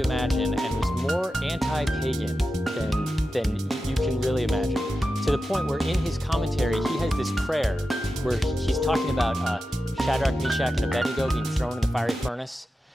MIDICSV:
0, 0, Header, 1, 5, 480
1, 0, Start_track
1, 0, Tempo, 523560
1, 39, Time_signature, 4, 2, 24, 8
1, 11264, End_track
2, 0, Start_track
2, 0, Title_t, "Grand piano"
2, 0, Program_c, 0, 0
2, 520, Note_on_c, 0, 82, 68
2, 756, Note_on_c, 0, 84, 84
2, 767, Note_off_c, 0, 82, 0
2, 981, Note_off_c, 0, 84, 0
2, 996, Note_on_c, 0, 89, 87
2, 1220, Note_off_c, 0, 89, 0
2, 1234, Note_on_c, 0, 89, 80
2, 1478, Note_on_c, 0, 82, 76
2, 1484, Note_off_c, 0, 89, 0
2, 1532, Note_off_c, 0, 82, 0
2, 1716, Note_on_c, 0, 91, 81
2, 2401, Note_off_c, 0, 91, 0
2, 2441, Note_on_c, 0, 89, 78
2, 2681, Note_on_c, 0, 87, 81
2, 2687, Note_off_c, 0, 89, 0
2, 3604, Note_off_c, 0, 87, 0
2, 4363, Note_on_c, 0, 84, 67
2, 4605, Note_on_c, 0, 86, 92
2, 4609, Note_off_c, 0, 84, 0
2, 4845, Note_on_c, 0, 87, 81
2, 4850, Note_off_c, 0, 86, 0
2, 5071, Note_off_c, 0, 87, 0
2, 5085, Note_on_c, 0, 87, 94
2, 5529, Note_off_c, 0, 87, 0
2, 6279, Note_on_c, 0, 84, 67
2, 6520, Note_on_c, 0, 86, 76
2, 6527, Note_off_c, 0, 84, 0
2, 6757, Note_on_c, 0, 89, 81
2, 6768, Note_off_c, 0, 86, 0
2, 7250, Note_on_c, 0, 91, 73
2, 7254, Note_off_c, 0, 89, 0
2, 7590, Note_off_c, 0, 91, 0
2, 8192, Note_on_c, 0, 84, 74
2, 8430, Note_on_c, 0, 86, 84
2, 8444, Note_off_c, 0, 84, 0
2, 8675, Note_on_c, 0, 89, 77
2, 8683, Note_off_c, 0, 86, 0
2, 9125, Note_off_c, 0, 89, 0
2, 9147, Note_on_c, 0, 82, 76
2, 9578, Note_on_c, 0, 90, 73
2, 9587, Note_off_c, 0, 82, 0
2, 9624, Note_on_c, 0, 91, 96
2, 9639, Note_off_c, 0, 90, 0
2, 10099, Note_on_c, 0, 89, 93
2, 10127, Note_off_c, 0, 91, 0
2, 10333, Note_off_c, 0, 89, 0
2, 10343, Note_on_c, 0, 87, 85
2, 11264, Note_off_c, 0, 87, 0
2, 11264, End_track
3, 0, Start_track
3, 0, Title_t, "FM electric piano"
3, 0, Program_c, 1, 5
3, 0, Control_c, 1, 64, 127
3, 37, Note_on_c, 1, 60, 76
3, 38, Note_on_c, 1, 63, 70
3, 47, Note_on_c, 1, 67, 70
3, 47, Note_on_c, 1, 70, 87
3, 52, Control_c, 1, 64, 0
3, 214, Control_c, 1, 64, 127
3, 234, Note_off_c, 1, 60, 0
3, 235, Note_off_c, 1, 63, 0
3, 239, Note_off_c, 1, 67, 0
3, 239, Note_off_c, 1, 70, 0
3, 273, Note_on_c, 1, 60, 80
3, 276, Note_on_c, 1, 63, 70
3, 279, Note_on_c, 1, 67, 73
3, 282, Note_on_c, 1, 70, 92
3, 1050, Note_off_c, 1, 60, 0
3, 1051, Note_off_c, 1, 63, 0
3, 1053, Note_off_c, 1, 67, 0
3, 1055, Note_off_c, 1, 70, 0
3, 1711, Note_on_c, 1, 61, 65
3, 1720, Note_on_c, 1, 65, 61
3, 1722, Note_on_c, 1, 67, 66
3, 1725, Note_on_c, 1, 70, 67
3, 1730, Control_c, 1, 64, 0
3, 1900, Control_c, 1, 64, 127
3, 2108, Note_off_c, 1, 61, 0
3, 2112, Note_off_c, 1, 65, 0
3, 2113, Note_off_c, 1, 67, 0
3, 2115, Note_off_c, 1, 70, 0
3, 2196, Note_on_c, 1, 61, 63
3, 2201, Note_on_c, 1, 65, 65
3, 2205, Note_on_c, 1, 67, 64
3, 2207, Note_on_c, 1, 70, 77
3, 2972, Note_off_c, 1, 61, 0
3, 2974, Note_off_c, 1, 65, 0
3, 2976, Note_off_c, 1, 67, 0
3, 2977, Note_off_c, 1, 70, 0
3, 3636, Note_on_c, 1, 60, 82
3, 3639, Note_on_c, 1, 63, 63
3, 3641, Note_on_c, 1, 67, 72
3, 3647, Note_on_c, 1, 70, 85
3, 3652, Control_c, 1, 64, 0
3, 3792, Control_c, 1, 64, 127
3, 4031, Note_off_c, 1, 60, 0
3, 4032, Note_off_c, 1, 63, 0
3, 4033, Note_off_c, 1, 67, 0
3, 4036, Note_off_c, 1, 70, 0
3, 4114, Note_on_c, 1, 60, 81
3, 4119, Note_on_c, 1, 63, 68
3, 4123, Note_on_c, 1, 67, 72
3, 4123, Note_on_c, 1, 70, 91
3, 4891, Note_off_c, 1, 60, 0
3, 4894, Note_off_c, 1, 63, 0
3, 4896, Note_off_c, 1, 67, 0
3, 4896, Note_off_c, 1, 70, 0
3, 5798, Note_on_c, 1, 58, 73
3, 5802, Note_on_c, 1, 62, 72
3, 5802, Note_on_c, 1, 65, 70
3, 5808, Note_on_c, 1, 69, 87
3, 5814, Control_c, 1, 64, 0
3, 5954, Control_c, 1, 64, 127
3, 5996, Note_off_c, 1, 58, 0
3, 5998, Note_off_c, 1, 62, 0
3, 5998, Note_off_c, 1, 65, 0
3, 6001, Note_off_c, 1, 69, 0
3, 6036, Note_on_c, 1, 58, 78
3, 6038, Note_on_c, 1, 62, 72
3, 6044, Note_on_c, 1, 65, 70
3, 6046, Note_on_c, 1, 69, 85
3, 6813, Note_off_c, 1, 58, 0
3, 6814, Note_off_c, 1, 62, 0
3, 6817, Note_off_c, 1, 65, 0
3, 6817, Note_off_c, 1, 69, 0
3, 7723, Note_on_c, 1, 60, 80
3, 7726, Note_on_c, 1, 63, 74
3, 7728, Note_on_c, 1, 67, 72
3, 7732, Control_c, 1, 64, 0
3, 7733, Note_on_c, 1, 70, 86
3, 7894, Control_c, 1, 64, 127
3, 7918, Note_off_c, 1, 60, 0
3, 7920, Note_off_c, 1, 63, 0
3, 7921, Note_off_c, 1, 67, 0
3, 7923, Note_off_c, 1, 70, 0
3, 7957, Note_on_c, 1, 60, 78
3, 7958, Note_on_c, 1, 63, 74
3, 7962, Note_on_c, 1, 67, 65
3, 7964, Note_on_c, 1, 69, 70
3, 8023, Note_on_c, 1, 70, 87
3, 8025, Note_off_c, 1, 69, 0
3, 8733, Note_off_c, 1, 60, 0
3, 8733, Note_off_c, 1, 63, 0
3, 8736, Note_off_c, 1, 67, 0
3, 8766, Note_off_c, 1, 70, 0
3, 9401, Note_on_c, 1, 61, 72
3, 9404, Note_on_c, 1, 65, 59
3, 9406, Note_on_c, 1, 67, 55
3, 9413, Control_c, 1, 64, 0
3, 9414, Note_on_c, 1, 70, 68
3, 9557, Control_c, 1, 64, 127
3, 9794, Note_off_c, 1, 61, 0
3, 9795, Note_off_c, 1, 65, 0
3, 9796, Note_off_c, 1, 67, 0
3, 9800, Note_off_c, 1, 70, 0
3, 9880, Note_on_c, 1, 61, 71
3, 9884, Note_on_c, 1, 65, 59
3, 9888, Note_on_c, 1, 67, 69
3, 9891, Note_on_c, 1, 70, 69
3, 10654, Note_off_c, 1, 61, 0
3, 10656, Note_off_c, 1, 65, 0
3, 10658, Note_off_c, 1, 67, 0
3, 10660, Note_off_c, 1, 70, 0
3, 11264, End_track
4, 0, Start_track
4, 0, Title_t, "Fingered electric bass"
4, 0, Program_c, 2, 33
4, 38, Note_on_c, 2, 29, 89
4, 332, Note_off_c, 2, 29, 0
4, 405, Note_on_c, 2, 31, 73
4, 494, Note_off_c, 2, 31, 0
4, 647, Note_on_c, 2, 29, 88
4, 735, Note_off_c, 2, 29, 0
4, 759, Note_on_c, 2, 41, 101
4, 1052, Note_off_c, 2, 41, 0
4, 1231, Note_on_c, 2, 34, 71
4, 1425, Note_off_c, 2, 34, 0
4, 1478, Note_on_c, 2, 36, 73
4, 1669, Note_off_c, 2, 36, 0
4, 1716, Note_on_c, 2, 39, 88
4, 2201, Note_off_c, 2, 39, 0
4, 2329, Note_on_c, 2, 41, 70
4, 2417, Note_off_c, 2, 41, 0
4, 2567, Note_on_c, 2, 39, 89
4, 2656, Note_off_c, 2, 39, 0
4, 2680, Note_on_c, 2, 51, 89
4, 2973, Note_off_c, 2, 51, 0
4, 3160, Note_on_c, 2, 43, 68
4, 3350, Note_off_c, 2, 43, 0
4, 3524, Note_on_c, 2, 31, 84
4, 3614, Note_off_c, 2, 31, 0
4, 3634, Note_on_c, 2, 32, 93
4, 3762, Note_off_c, 2, 32, 0
4, 3762, Note_on_c, 2, 31, 76
4, 3873, Note_off_c, 2, 31, 0
4, 3873, Note_on_c, 2, 32, 85
4, 4170, Note_off_c, 2, 32, 0
4, 4242, Note_on_c, 2, 34, 73
4, 4333, Note_off_c, 2, 34, 0
4, 4486, Note_on_c, 2, 32, 72
4, 4575, Note_off_c, 2, 32, 0
4, 4600, Note_on_c, 2, 44, 98
4, 4894, Note_off_c, 2, 44, 0
4, 5080, Note_on_c, 2, 38, 66
4, 5271, Note_off_c, 2, 38, 0
4, 5316, Note_on_c, 2, 39, 73
4, 5509, Note_off_c, 2, 39, 0
4, 5556, Note_on_c, 2, 29, 75
4, 5749, Note_off_c, 2, 29, 0
4, 5799, Note_on_c, 2, 31, 72
4, 6168, Note_off_c, 2, 31, 0
4, 6168, Note_on_c, 2, 33, 67
4, 6257, Note_off_c, 2, 33, 0
4, 6406, Note_on_c, 2, 31, 76
4, 6496, Note_off_c, 2, 31, 0
4, 6522, Note_on_c, 2, 43, 98
4, 6815, Note_off_c, 2, 43, 0
4, 7004, Note_on_c, 2, 31, 75
4, 7193, Note_off_c, 2, 31, 0
4, 7367, Note_on_c, 2, 31, 89
4, 7456, Note_off_c, 2, 31, 0
4, 7474, Note_on_c, 2, 29, 86
4, 7580, Note_off_c, 2, 29, 0
4, 7604, Note_on_c, 2, 31, 68
4, 7694, Note_off_c, 2, 31, 0
4, 7719, Note_on_c, 2, 29, 86
4, 8014, Note_off_c, 2, 29, 0
4, 8087, Note_on_c, 2, 31, 67
4, 8176, Note_off_c, 2, 31, 0
4, 8325, Note_on_c, 2, 29, 79
4, 8415, Note_off_c, 2, 29, 0
4, 8439, Note_on_c, 2, 41, 93
4, 8734, Note_off_c, 2, 41, 0
4, 8915, Note_on_c, 2, 34, 78
4, 9108, Note_off_c, 2, 34, 0
4, 9156, Note_on_c, 2, 36, 75
4, 9349, Note_off_c, 2, 36, 0
4, 9398, Note_on_c, 2, 39, 88
4, 10005, Note_off_c, 2, 39, 0
4, 10005, Note_on_c, 2, 41, 70
4, 10095, Note_off_c, 2, 41, 0
4, 10246, Note_on_c, 2, 39, 87
4, 10336, Note_off_c, 2, 39, 0
4, 10361, Note_on_c, 2, 51, 79
4, 10655, Note_off_c, 2, 51, 0
4, 10841, Note_on_c, 2, 46, 85
4, 11031, Note_off_c, 2, 46, 0
4, 11207, Note_on_c, 2, 34, 83
4, 11264, Note_off_c, 2, 34, 0
4, 11264, End_track
5, 0, Start_track
5, 0, Title_t, "Drums"
5, 37, Note_on_c, 9, 42, 76
5, 39, Note_on_c, 9, 36, 90
5, 129, Note_off_c, 9, 42, 0
5, 130, Note_off_c, 9, 36, 0
5, 170, Note_on_c, 9, 42, 40
5, 262, Note_off_c, 9, 42, 0
5, 279, Note_on_c, 9, 36, 81
5, 283, Note_on_c, 9, 42, 66
5, 370, Note_off_c, 9, 36, 0
5, 375, Note_off_c, 9, 42, 0
5, 413, Note_on_c, 9, 42, 44
5, 505, Note_off_c, 9, 42, 0
5, 529, Note_on_c, 9, 38, 96
5, 621, Note_off_c, 9, 38, 0
5, 653, Note_on_c, 9, 42, 41
5, 745, Note_off_c, 9, 42, 0
5, 761, Note_on_c, 9, 36, 82
5, 762, Note_on_c, 9, 42, 66
5, 853, Note_off_c, 9, 36, 0
5, 854, Note_off_c, 9, 42, 0
5, 889, Note_on_c, 9, 42, 46
5, 896, Note_on_c, 9, 38, 27
5, 981, Note_off_c, 9, 42, 0
5, 988, Note_off_c, 9, 38, 0
5, 1001, Note_on_c, 9, 42, 78
5, 1093, Note_off_c, 9, 42, 0
5, 1132, Note_on_c, 9, 42, 38
5, 1224, Note_off_c, 9, 42, 0
5, 1234, Note_on_c, 9, 42, 59
5, 1326, Note_off_c, 9, 42, 0
5, 1372, Note_on_c, 9, 42, 41
5, 1463, Note_off_c, 9, 42, 0
5, 1482, Note_on_c, 9, 38, 99
5, 1573, Note_off_c, 9, 38, 0
5, 1603, Note_on_c, 9, 42, 50
5, 1695, Note_off_c, 9, 42, 0
5, 1713, Note_on_c, 9, 42, 63
5, 1718, Note_on_c, 9, 36, 95
5, 1805, Note_off_c, 9, 42, 0
5, 1809, Note_off_c, 9, 36, 0
5, 1849, Note_on_c, 9, 42, 44
5, 1940, Note_off_c, 9, 42, 0
5, 1954, Note_on_c, 9, 42, 77
5, 2046, Note_off_c, 9, 42, 0
5, 2085, Note_on_c, 9, 42, 45
5, 2176, Note_off_c, 9, 42, 0
5, 2197, Note_on_c, 9, 36, 82
5, 2197, Note_on_c, 9, 42, 66
5, 2289, Note_off_c, 9, 36, 0
5, 2289, Note_off_c, 9, 42, 0
5, 2332, Note_on_c, 9, 42, 44
5, 2424, Note_off_c, 9, 42, 0
5, 2444, Note_on_c, 9, 38, 99
5, 2536, Note_off_c, 9, 38, 0
5, 2574, Note_on_c, 9, 42, 38
5, 2665, Note_off_c, 9, 42, 0
5, 2679, Note_on_c, 9, 42, 67
5, 2680, Note_on_c, 9, 36, 82
5, 2770, Note_off_c, 9, 42, 0
5, 2772, Note_off_c, 9, 36, 0
5, 2807, Note_on_c, 9, 42, 52
5, 2814, Note_on_c, 9, 38, 30
5, 2898, Note_off_c, 9, 42, 0
5, 2905, Note_off_c, 9, 38, 0
5, 2917, Note_on_c, 9, 42, 71
5, 2918, Note_on_c, 9, 36, 75
5, 3009, Note_off_c, 9, 36, 0
5, 3009, Note_off_c, 9, 42, 0
5, 3050, Note_on_c, 9, 42, 36
5, 3142, Note_off_c, 9, 42, 0
5, 3156, Note_on_c, 9, 42, 65
5, 3159, Note_on_c, 9, 36, 77
5, 3247, Note_off_c, 9, 42, 0
5, 3251, Note_off_c, 9, 36, 0
5, 3292, Note_on_c, 9, 42, 41
5, 3384, Note_off_c, 9, 42, 0
5, 3398, Note_on_c, 9, 38, 103
5, 3490, Note_off_c, 9, 38, 0
5, 3523, Note_on_c, 9, 42, 49
5, 3615, Note_off_c, 9, 42, 0
5, 3632, Note_on_c, 9, 42, 62
5, 3637, Note_on_c, 9, 36, 96
5, 3724, Note_off_c, 9, 42, 0
5, 3729, Note_off_c, 9, 36, 0
5, 3764, Note_on_c, 9, 42, 43
5, 3856, Note_off_c, 9, 42, 0
5, 3874, Note_on_c, 9, 42, 75
5, 3965, Note_off_c, 9, 42, 0
5, 4004, Note_on_c, 9, 42, 37
5, 4096, Note_off_c, 9, 42, 0
5, 4114, Note_on_c, 9, 42, 60
5, 4116, Note_on_c, 9, 36, 79
5, 4206, Note_off_c, 9, 42, 0
5, 4207, Note_off_c, 9, 36, 0
5, 4249, Note_on_c, 9, 42, 48
5, 4340, Note_off_c, 9, 42, 0
5, 4365, Note_on_c, 9, 38, 103
5, 4456, Note_off_c, 9, 38, 0
5, 4489, Note_on_c, 9, 42, 38
5, 4581, Note_off_c, 9, 42, 0
5, 4601, Note_on_c, 9, 36, 74
5, 4601, Note_on_c, 9, 42, 70
5, 4692, Note_off_c, 9, 36, 0
5, 4692, Note_off_c, 9, 42, 0
5, 4727, Note_on_c, 9, 42, 51
5, 4734, Note_on_c, 9, 38, 26
5, 4819, Note_off_c, 9, 42, 0
5, 4826, Note_off_c, 9, 38, 0
5, 4837, Note_on_c, 9, 42, 74
5, 4838, Note_on_c, 9, 36, 75
5, 4929, Note_off_c, 9, 42, 0
5, 4930, Note_off_c, 9, 36, 0
5, 4970, Note_on_c, 9, 42, 40
5, 4975, Note_on_c, 9, 38, 35
5, 5061, Note_off_c, 9, 42, 0
5, 5066, Note_off_c, 9, 38, 0
5, 5074, Note_on_c, 9, 42, 55
5, 5166, Note_off_c, 9, 42, 0
5, 5213, Note_on_c, 9, 42, 37
5, 5304, Note_off_c, 9, 42, 0
5, 5321, Note_on_c, 9, 38, 100
5, 5413, Note_off_c, 9, 38, 0
5, 5445, Note_on_c, 9, 42, 49
5, 5450, Note_on_c, 9, 38, 27
5, 5451, Note_on_c, 9, 36, 86
5, 5536, Note_off_c, 9, 42, 0
5, 5541, Note_off_c, 9, 38, 0
5, 5543, Note_off_c, 9, 36, 0
5, 5556, Note_on_c, 9, 42, 68
5, 5648, Note_off_c, 9, 42, 0
5, 5686, Note_on_c, 9, 42, 43
5, 5778, Note_off_c, 9, 42, 0
5, 5796, Note_on_c, 9, 42, 75
5, 5800, Note_on_c, 9, 36, 89
5, 5888, Note_off_c, 9, 42, 0
5, 5892, Note_off_c, 9, 36, 0
5, 5926, Note_on_c, 9, 42, 39
5, 6018, Note_off_c, 9, 42, 0
5, 6038, Note_on_c, 9, 36, 72
5, 6038, Note_on_c, 9, 42, 66
5, 6130, Note_off_c, 9, 36, 0
5, 6130, Note_off_c, 9, 42, 0
5, 6169, Note_on_c, 9, 42, 46
5, 6260, Note_off_c, 9, 42, 0
5, 6286, Note_on_c, 9, 38, 96
5, 6378, Note_off_c, 9, 38, 0
5, 6412, Note_on_c, 9, 42, 39
5, 6504, Note_off_c, 9, 42, 0
5, 6519, Note_on_c, 9, 42, 66
5, 6522, Note_on_c, 9, 36, 83
5, 6610, Note_off_c, 9, 42, 0
5, 6614, Note_off_c, 9, 36, 0
5, 6648, Note_on_c, 9, 42, 52
5, 6655, Note_on_c, 9, 38, 32
5, 6739, Note_off_c, 9, 42, 0
5, 6746, Note_off_c, 9, 38, 0
5, 6762, Note_on_c, 9, 36, 76
5, 6762, Note_on_c, 9, 42, 75
5, 6853, Note_off_c, 9, 36, 0
5, 6854, Note_off_c, 9, 42, 0
5, 6896, Note_on_c, 9, 42, 40
5, 6987, Note_off_c, 9, 42, 0
5, 6999, Note_on_c, 9, 42, 66
5, 7004, Note_on_c, 9, 36, 85
5, 7091, Note_off_c, 9, 42, 0
5, 7095, Note_off_c, 9, 36, 0
5, 7139, Note_on_c, 9, 42, 41
5, 7231, Note_off_c, 9, 42, 0
5, 7245, Note_on_c, 9, 38, 100
5, 7337, Note_off_c, 9, 38, 0
5, 7371, Note_on_c, 9, 42, 45
5, 7376, Note_on_c, 9, 38, 28
5, 7463, Note_off_c, 9, 42, 0
5, 7468, Note_off_c, 9, 38, 0
5, 7481, Note_on_c, 9, 42, 62
5, 7573, Note_off_c, 9, 42, 0
5, 7614, Note_on_c, 9, 42, 40
5, 7617, Note_on_c, 9, 38, 28
5, 7705, Note_off_c, 9, 42, 0
5, 7709, Note_off_c, 9, 38, 0
5, 7722, Note_on_c, 9, 36, 108
5, 7722, Note_on_c, 9, 42, 78
5, 7814, Note_off_c, 9, 36, 0
5, 7814, Note_off_c, 9, 42, 0
5, 7854, Note_on_c, 9, 42, 41
5, 7946, Note_off_c, 9, 42, 0
5, 7960, Note_on_c, 9, 36, 73
5, 7962, Note_on_c, 9, 42, 70
5, 8052, Note_off_c, 9, 36, 0
5, 8053, Note_off_c, 9, 42, 0
5, 8096, Note_on_c, 9, 42, 43
5, 8188, Note_off_c, 9, 42, 0
5, 8209, Note_on_c, 9, 38, 108
5, 8300, Note_off_c, 9, 38, 0
5, 8332, Note_on_c, 9, 42, 38
5, 8424, Note_off_c, 9, 42, 0
5, 8442, Note_on_c, 9, 36, 83
5, 8443, Note_on_c, 9, 42, 75
5, 8534, Note_off_c, 9, 36, 0
5, 8535, Note_off_c, 9, 42, 0
5, 8569, Note_on_c, 9, 42, 48
5, 8576, Note_on_c, 9, 38, 30
5, 8661, Note_off_c, 9, 42, 0
5, 8668, Note_off_c, 9, 38, 0
5, 8677, Note_on_c, 9, 42, 72
5, 8768, Note_off_c, 9, 42, 0
5, 8812, Note_on_c, 9, 42, 43
5, 8904, Note_off_c, 9, 42, 0
5, 8915, Note_on_c, 9, 42, 62
5, 9007, Note_off_c, 9, 42, 0
5, 9053, Note_on_c, 9, 42, 40
5, 9145, Note_off_c, 9, 42, 0
5, 9166, Note_on_c, 9, 38, 108
5, 9257, Note_off_c, 9, 38, 0
5, 9291, Note_on_c, 9, 42, 50
5, 9296, Note_on_c, 9, 38, 31
5, 9382, Note_off_c, 9, 42, 0
5, 9387, Note_off_c, 9, 38, 0
5, 9400, Note_on_c, 9, 36, 96
5, 9400, Note_on_c, 9, 42, 70
5, 9492, Note_off_c, 9, 36, 0
5, 9492, Note_off_c, 9, 42, 0
5, 9532, Note_on_c, 9, 42, 45
5, 9536, Note_on_c, 9, 38, 30
5, 9624, Note_off_c, 9, 42, 0
5, 9627, Note_off_c, 9, 38, 0
5, 9643, Note_on_c, 9, 42, 79
5, 9735, Note_off_c, 9, 42, 0
5, 9775, Note_on_c, 9, 42, 41
5, 9867, Note_off_c, 9, 42, 0
5, 9880, Note_on_c, 9, 36, 81
5, 9885, Note_on_c, 9, 42, 74
5, 9972, Note_off_c, 9, 36, 0
5, 9977, Note_off_c, 9, 42, 0
5, 10018, Note_on_c, 9, 42, 47
5, 10110, Note_off_c, 9, 42, 0
5, 10132, Note_on_c, 9, 38, 106
5, 10223, Note_off_c, 9, 38, 0
5, 10259, Note_on_c, 9, 42, 40
5, 10351, Note_off_c, 9, 42, 0
5, 10364, Note_on_c, 9, 36, 78
5, 10367, Note_on_c, 9, 42, 69
5, 10456, Note_off_c, 9, 36, 0
5, 10459, Note_off_c, 9, 42, 0
5, 10495, Note_on_c, 9, 42, 55
5, 10502, Note_on_c, 9, 38, 31
5, 10587, Note_off_c, 9, 42, 0
5, 10594, Note_off_c, 9, 38, 0
5, 10602, Note_on_c, 9, 36, 72
5, 10604, Note_on_c, 9, 42, 71
5, 10693, Note_off_c, 9, 36, 0
5, 10696, Note_off_c, 9, 42, 0
5, 10737, Note_on_c, 9, 42, 38
5, 10829, Note_off_c, 9, 42, 0
5, 10842, Note_on_c, 9, 42, 56
5, 10843, Note_on_c, 9, 36, 81
5, 10934, Note_off_c, 9, 36, 0
5, 10934, Note_off_c, 9, 42, 0
5, 10977, Note_on_c, 9, 42, 45
5, 11069, Note_off_c, 9, 42, 0
5, 11083, Note_on_c, 9, 38, 110
5, 11175, Note_off_c, 9, 38, 0
5, 11209, Note_on_c, 9, 42, 54
5, 11264, Note_off_c, 9, 42, 0
5, 11264, End_track
0, 0, End_of_file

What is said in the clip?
imagine and was more anti pagan than, than you can really imagine. To the point where in his commentary, he has this prayer where he's talking about uh, Shadrach, Meshach, and Abednego being thrown in the fiery furnace.